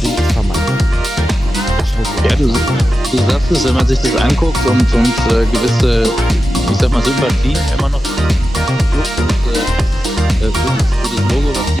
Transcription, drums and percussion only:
0.04 open hi-hat, tambourine, shaker
0.17 closed hi-hat, tambourine, shaker
0.30 kick, snare, closed hi-hat, ride, tambourine, shaker
0.43 shaker
0.54 open hi-hat, tambourine, high conga, high woodblock, shaker
0.67 closed hi-hat, tambourine, high woodblock, shaker
0.80 kick, closed hi-hat, ride, tambourine, shaker
0.93 shaker
1.05 open hi-hat, tambourine, shaker
1.17 closed hi-hat, tambourine, high conga, shaker
1.29 kick, snare, closed hi-hat, ride, tambourine, shaker
1.42 tambourine, low conga
1.55 open hi-hat, tambourine, shaker
1.67 closed hi-hat, tambourine, shaker
1.80 kick, closed hi-hat, ride, shaker
1.93 closed hi-hat, tambourine, high conga
2.05 open hi-hat, tambourine, shaker
2.17 closed hi-hat, tambourine, shaker
2.30 kick, snare, closed hi-hat, ride, tambourine, shaker
2.43 shaker
2.55 open hi-hat, tambourine, high conga, high woodblock, shaker
2.67 closed hi-hat, tambourine, low conga, high woodblock, shaker
2.79 kick, closed hi-hat, ride, tambourine, shaker
2.93 shaker
3.05 open hi-hat, tambourine, high woodblock, shaker
3.17 closed hi-hat, tambourine, high conga, shaker
3.30 kick, snare, closed hi-hat, ride, tambourine, shaker
3.43 tambourine
3.55 open hi-hat, tambourine, shaker
3.68 closed hi-hat, tambourine, shaker
3.79 kick, closed hi-hat, ride, tambourine, shaker
3.92 closed hi-hat, tambourine, high conga
4.05 open hi-hat, tambourine, shaker
4.17 closed hi-hat, tambourine, shaker
4.30 kick, snare, closed hi-hat, ride, tambourine, shaker
4.43 shaker
4.54 open hi-hat, tambourine, high conga, high woodblock, shaker
4.67 closed hi-hat, tambourine, high woodblock, shaker
4.80 kick, closed hi-hat, ride, tambourine, shaker
4.93 shaker
5.05 open hi-hat, tambourine, shaker
5.17 closed hi-hat, tambourine, high conga, shaker
5.30 kick, snare, closed hi-hat, ride, tambourine, shaker
5.43 tambourine, low conga
5.55 open hi-hat, tambourine, shaker
5.68 closed hi-hat, tambourine, shaker
5.80 kick, closed hi-hat, ride, tambourine, shaker
5.92 closed hi-hat, tambourine, high conga
6.05 open hi-hat, tambourine, shaker
6.18 closed hi-hat, tambourine, shaker
6.30 kick, snare, closed hi-hat, ride, shaker
6.43 closed hi-hat, tambourine, shaker
6.55 open hi-hat, tambourine, high conga, high woodblock, shaker
6.67 closed hi-hat, tambourine, low conga, high woodblock, shaker
6.80 kick, closed hi-hat, ride, tambourine, shaker
6.93 shaker
7.05 open hi-hat, tambourine, high woodblock, shaker
7.18 closed hi-hat, tambourine, high conga, shaker
7.30 kick, snare, closed hi-hat, ride, tambourine, shaker
7.43 tambourine
7.55 open hi-hat, tambourine, shaker
7.67 closed hi-hat, tambourine, shaker
7.79 kick, closed hi-hat, ride, tambourine, shaker
7.93 closed hi-hat, tambourine, high conga
8.05 open hi-hat, tambourine, shaker
8.18 closed hi-hat, tambourine, shaker
8.30 kick, snare, closed hi-hat, ride, tambourine, shaker
8.43 shaker
8.55 open hi-hat, tambourine, high conga, high woodblock, shaker
8.68 closed hi-hat, tambourine, high woodblock, shaker
8.80 kick, closed hi-hat, ride, tambourine, shaker
8.93 shaker
9.05 open hi-hat, tambourine, shaker
9.17 closed hi-hat, tambourine, high conga, shaker
9.29 kick, snare, closed hi-hat, ride, tambourine, shaker
9.43 tambourine, low conga
9.55 open hi-hat, tambourine, shaker
9.67 closed hi-hat, tambourine, shaker
9.80 kick, closed hi-hat, ride, tambourine, shaker
9.92 closed hi-hat, tambourine, high conga
10.04 open hi-hat, tambourine, shaker
10.18 closed hi-hat, tambourine, shaker
10.30 kick, snare, closed hi-hat, ride, tambourine, shaker
10.43 shaker
10.54 open hi-hat, tambourine, high conga, high woodblock, shaker
10.67 closed hi-hat, tambourine, low conga, high woodblock, shaker
10.79 kick, closed hi-hat, ride, tambourine, shaker
10.93 shaker
11.04 open hi-hat, tambourine, high woodblock, shaker
11.17 closed hi-hat, tambourine, high conga, shaker
11.29 kick, snare, closed hi-hat, ride, tambourine, shaker
11.43 tambourine
11.55 open hi-hat, tambourine, shaker
11.67 closed hi-hat, tambourine, shaker

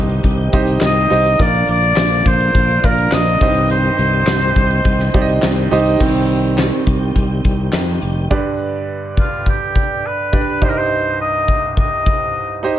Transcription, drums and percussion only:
0.10 closed hi-hat
0.23 kick, closed hi-hat
0.52 kick, closed hi-hat
0.67 closed hi-hat
0.81 snare, clap
1.10 open hi-hat
1.24 closed hi-hat
1.39 kick, closed hi-hat
1.54 closed hi-hat
1.68 closed hi-hat
1.83 closed hi-hat
1.96 snare, clap
2.26 kick, closed hi-hat
2.40 closed hi-hat
2.54 kick, closed hi-hat
2.69 closed hi-hat
2.84 kick, closed hi-hat
2.98 closed hi-hat
3.11 snare, clap
3.27 closed hi-hat
3.41 kick, open hi-hat
3.55 closed hi-hat
3.70 closed hi-hat
3.84 closed hi-hat
3.99 closed hi-hat
4.13 closed hi-hat
4.27 snare, clap
4.42 closed hi-hat
4.56 kick, closed hi-hat
4.71 closed hi-hat
4.85 kick, closed hi-hat
5.00 snare, closed hi-hat
5.14 kick, closed hi-hat
5.29 closed hi-hat
5.42 snare, clap
5.58 closed hi-hat
5.72 open hi-hat
5.86 closed hi-hat
6.00 kick, crash
6.29 closed hi-hat
6.58 snare, clap, closed hi-hat
6.87 kick, closed hi-hat
7.15 kick, closed hi-hat
7.44 kick, closed hi-hat
7.72 snare, clap, closed hi-hat
8.02 closed hi-hat
8.31 kick
9.17 kick
9.46 kick
9.76 kick
10.33 kick
10.62 kick
11.48 kick
11.77 kick
12.06 kick

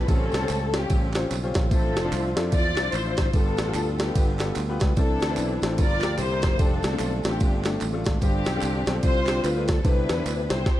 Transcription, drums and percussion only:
0.08 kick, ride, tambourine
0.32 snare, ride, tambourine
0.49 clap, ride, tambourine
0.74 snare, ride, tambourine
0.90 kick, ride, tambourine
1.14 snare, clap, ride, tambourine
1.31 clap, ride, tambourine
1.54 kick, snare, ride, tambourine
1.71 kick, ride, tambourine
1.97 snare, ride, tambourine
2.12 clap, ride, tambourine
2.37 snare, ride, tambourine
2.52 kick, ride, tambourine
2.76 snare, clap, ride, tambourine
2.92 clap, ride, tambourine
3.17 kick, snare, ride, tambourine
3.33 kick, ride, tambourine
3.57 snare, ride, tambourine
3.74 clap, ride, tambourine
3.98 snare, ride, tambourine
4.15 kick, ride, tambourine
4.39 snare, clap, ride, tambourine
4.56 clap, ride, tambourine
4.80 kick, snare, ride, tambourine
4.96 kick, ride, tambourine
5.20 snare, ride, tambourine
5.37 clap, ride, tambourine
5.62 snare, ride, tambourine
5.78 kick, ride, tambourine
6.01 snare, clap, ride, tambourine
6.18 clap, ride, tambourine
6.41 kick, snare, ride, tambourine
6.59 kick, ride, tambourine
6.83 snare, ride, tambourine
6.99 clap, ride, tambourine
7.23 snare, ride, tambourine
7.40 kick, ride, tambourine
7.64 snare, clap, ride, tambourine
7.81 clap, ride, tambourine
8.04 kick, snare, ride, tambourine
8.21 kick, ride, tambourine
8.45 snare, ride, tambourine
8.61 clap, ride, tambourine
8.86 snare, ride, tambourine
9.03 kick, ride, tambourine
9.26 snare, clap, ride, tambourine
9.44 clap, ride, tambourine
9.68 kick, snare, ride, tambourine
9.85 kick, ride, tambourine
10.09 snare, ride, tambourine
10.26 clap, ride, tambourine
10.50 snare, ride, tambourine
10.66 kick, snare

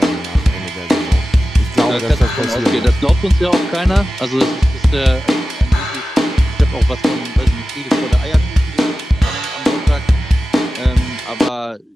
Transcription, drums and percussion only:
0.02 snare, ride
0.24 ride
0.35 kick, snare
0.46 kick, ride
0.68 ride
0.90 snare, ride
1.12 kick, ride
1.34 kick, ride
1.55 kick, ride
1.77 snare, ride
1.99 ride
2.10 kick, snare
2.21 kick, crash
2.43 ride
2.65 snare, ride
2.87 kick, ride
3.09 kick, ride
3.31 kick, ride
3.52 snare, ride
3.75 ride
3.86 kick, snare
3.96 kick, ride
4.18 ride
4.40 snare, ride
4.62 kick, ride
4.84 kick, ride
5.06 kick, ride
5.28 snare, ride
5.50 ride
5.61 kick
5.72 kick, crash
5.94 ride
6.16 snare, ride
6.38 kick, ride
6.60 kick, ride
6.81 kick, ride
7.04 snare, ride
7.25 ride
7.36 kick, snare
7.47 kick, ride
7.69 ride
7.91 snare, ride
8.13 kick, ride
8.34 kick, ride
8.56 kick, ride
8.78 snare, ride
8.99 ride
9.11 kick
9.22 kick, crash
9.44 ride
9.65 snare, ride
9.87 kick, ride
10.09 kick, ride
10.31 kick, ride
10.53 snare, ride
10.75 ride
10.86 kick
10.97 kick, ride
11.19 ride
11.40 snare, ride

